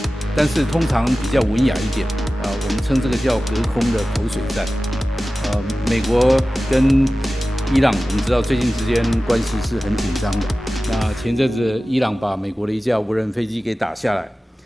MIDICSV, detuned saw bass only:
0, 0, Header, 1, 2, 480
1, 0, Start_track
1, 0, Tempo, 342857
1, 59, Time_signature, 4, 2, 24, 8
1, 17254, End_track
2, 0, Start_track
2, 0, Title_t, "Detuned saw bass"
2, 0, Program_c, 0, 39
2, 58, Note_on_c, 0, 32, 101
2, 519, Note_off_c, 0, 32, 0
2, 538, Note_on_c, 0, 34, 102
2, 759, Note_off_c, 0, 34, 0
2, 779, Note_on_c, 0, 32, 99
2, 999, Note_off_c, 0, 32, 0
2, 1018, Note_on_c, 0, 34, 98
2, 1239, Note_off_c, 0, 34, 0
2, 1258, Note_on_c, 0, 32, 101
2, 1479, Note_off_c, 0, 32, 0
2, 1498, Note_on_c, 0, 32, 98
2, 1959, Note_off_c, 0, 32, 0
2, 1978, Note_on_c, 0, 32, 100
2, 2439, Note_off_c, 0, 32, 0
2, 2458, Note_on_c, 0, 32, 101
2, 3159, Note_off_c, 0, 32, 0
2, 3178, Note_on_c, 0, 32, 100
2, 3399, Note_off_c, 0, 32, 0
2, 3418, Note_on_c, 0, 32, 99
2, 3879, Note_off_c, 0, 32, 0
2, 3898, Note_on_c, 0, 32, 96
2, 4359, Note_off_c, 0, 32, 0
2, 4378, Note_on_c, 0, 34, 104
2, 4599, Note_off_c, 0, 34, 0
2, 4618, Note_on_c, 0, 32, 98
2, 4839, Note_off_c, 0, 32, 0
2, 4858, Note_on_c, 0, 34, 103
2, 5079, Note_off_c, 0, 34, 0
2, 5098, Note_on_c, 0, 32, 101
2, 5319, Note_off_c, 0, 32, 0
2, 5338, Note_on_c, 0, 32, 101
2, 5799, Note_off_c, 0, 32, 0
2, 5818, Note_on_c, 0, 32, 97
2, 6279, Note_off_c, 0, 32, 0
2, 6298, Note_on_c, 0, 30, 106
2, 6519, Note_off_c, 0, 30, 0
2, 6537, Note_on_c, 0, 32, 101
2, 7719, Note_off_c, 0, 32, 0
2, 7739, Note_on_c, 0, 32, 99
2, 8199, Note_off_c, 0, 32, 0
2, 8219, Note_on_c, 0, 34, 100
2, 8439, Note_off_c, 0, 34, 0
2, 8458, Note_on_c, 0, 32, 94
2, 8679, Note_off_c, 0, 32, 0
2, 8699, Note_on_c, 0, 34, 98
2, 8919, Note_off_c, 0, 34, 0
2, 8938, Note_on_c, 0, 32, 101
2, 9159, Note_off_c, 0, 32, 0
2, 9180, Note_on_c, 0, 32, 97
2, 9640, Note_off_c, 0, 32, 0
2, 9658, Note_on_c, 0, 32, 100
2, 10119, Note_off_c, 0, 32, 0
2, 10137, Note_on_c, 0, 32, 99
2, 10839, Note_off_c, 0, 32, 0
2, 10858, Note_on_c, 0, 32, 104
2, 11079, Note_off_c, 0, 32, 0
2, 11098, Note_on_c, 0, 32, 100
2, 11559, Note_off_c, 0, 32, 0
2, 11578, Note_on_c, 0, 32, 96
2, 12039, Note_off_c, 0, 32, 0
2, 12057, Note_on_c, 0, 34, 100
2, 12279, Note_off_c, 0, 34, 0
2, 12298, Note_on_c, 0, 32, 98
2, 12519, Note_off_c, 0, 32, 0
2, 12538, Note_on_c, 0, 34, 96
2, 12759, Note_off_c, 0, 34, 0
2, 12778, Note_on_c, 0, 32, 104
2, 12999, Note_off_c, 0, 32, 0
2, 13018, Note_on_c, 0, 32, 99
2, 13479, Note_off_c, 0, 32, 0
2, 13498, Note_on_c, 0, 32, 97
2, 13959, Note_off_c, 0, 32, 0
2, 13978, Note_on_c, 0, 32, 101
2, 14679, Note_off_c, 0, 32, 0
2, 14698, Note_on_c, 0, 32, 101
2, 15399, Note_off_c, 0, 32, 0
2, 15419, Note_on_c, 0, 32, 99
2, 15642, Note_off_c, 0, 32, 0
2, 17254, End_track
0, 0, End_of_file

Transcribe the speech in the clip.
但是通常比较文雅一点，啊，我们称这个叫隔空的口水战。呃，美国跟伊朗，我们知道最近之间关系是很紧张的。那前阵子伊朗把美国的一架无人飞机给打下来。